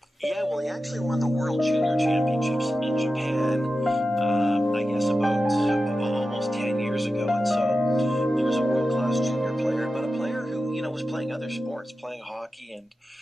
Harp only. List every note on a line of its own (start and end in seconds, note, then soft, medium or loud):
0.23 1.65 D5 medium
1.59 3.37 D#5 medium
1.82 3.48 F5 medium
2.05 3.61 G5 loud
3.86 5.52 F5 loud
5.23 5.51 G5 medium
5.45 5.75 G#5 medium
5.69 7.24 G5 loud
7.28 8.94 F5 medium
7.50 9.29 D#5 medium